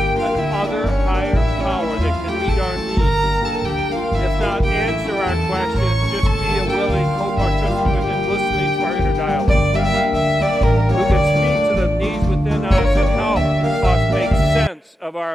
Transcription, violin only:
Already playing: G5
0.19 F5
0.39 E5
0.66 D5
0.88 C#5
1.16 D5
1.36 E5
1.61 C#5
1.82 E5
2.01 F5
2.28 G5
2.49 A5
3.00 A#5
3.45 A5
3.65 G5
3.92 F5
4.15 E5
4.42 F5
4.63 G5
4.88 E5
5.07 G5
5.29 A5
5.57 A#5
5.79 C#6
6.26 A5
6.69 G5
6.83 G5
6.89 F5
7.38 E5
7.66 F5
7.87 G5
7.93 F5
8.02 G5
9.48 D5
9.75 E5 F5
9.84 E5
9.94 F5
10.14 E5
10.42 D5
10.64 A#4
10.92 C#5
11.11 D5
12.71 C#5
12.78 A#4
12.85 C#5
12.97 D5
13.03 C#5
13.08 D5
13.36 E5
13.63 F5
13.84 E5
14.13 D5
14.25 F5
14.32 E5

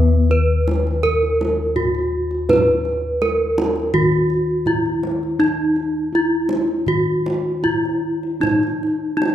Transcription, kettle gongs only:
Already playing: D#2 D#3 B4
0.30 E4
1.76 E4
2.49 B4
3.23 E4
3.94 D#3
4.67 E4
5.39 D#4
6.13 E4
6.87 D#3
7.63 E4
8.41 D#4
9.20 E4

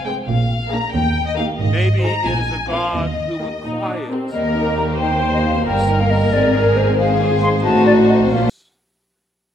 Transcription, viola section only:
0.05 G#3 C4
0.72 A#3 D4
1.36 A#3 D#4
2.03 G#3 D#4
2.71 C4 D4
3.41 A#3 D#4
3.65 D#4
3.87 D4
4.10 C4
4.33 A#4
5.00 C5
5.67 A#4
6.99 G#4
7.65 F#4
8.32 F4

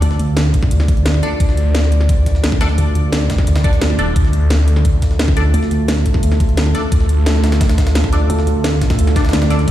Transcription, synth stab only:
1.23 D4 A4 D5
2.61 D4 A4 D5
3.64 D4 A4 D5
3.99 D4 A4 D5
5.37 D4 A4 D5
6.75 D4 A4 D5
8.13 D4 A4 D5
9.16 D4 A4 D5
9.50 D4 A4 D5

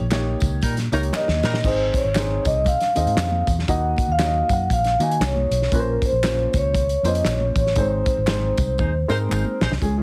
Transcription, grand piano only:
0.12 A#3 D#4 G4 C#5
0.92 A#3 D#4 G4 C#5
1.64 C4 D#4 G#4 D#5
2.15 C4 D#4 G#4 C5
2.96 C4 D#4 G#4 D#5
3.68 A#3 D#4 F#4 D#5
4.18 A#3 D#4 F#4 C#5
4.26 D#5
5.00 A#3 D#4 F#4 D#5
5.72 A#3 C#4 F4 B4
5.79 C5
6.24 A#3 C#4 F4 C5
7.04 A#3 C4 F4 C5
7.11 C#4
7.77 G#3 C4 D#4 C5
8.27 G#3 C4 D#4 C5
9.08 G#3 C4 D#4 A#4
9.81 F3 G#3 C#4 G#4
9.97 F3 G#3 C#4 G#4

